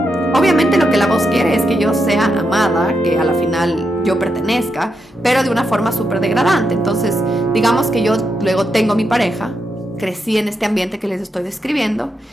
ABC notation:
X:1
M:4/4
L:1/8
Q:1/4=44
K:Bbm
V:1 name="Flugelhorn"
e3 d c2 =A2 | d8 |]
V:2 name="French horn section"
D2 D2 F2 F z | F8 |]
V:3 name="Trombone"
B, C B, A, =A, B, C z | D,8 |]
V:4 name="Euphonium"
B, A,3 =A, B, C z | F,8 |]
V:5 name="Tuba" clef=bass
F,,4 F,,3 z | B,,,8 |]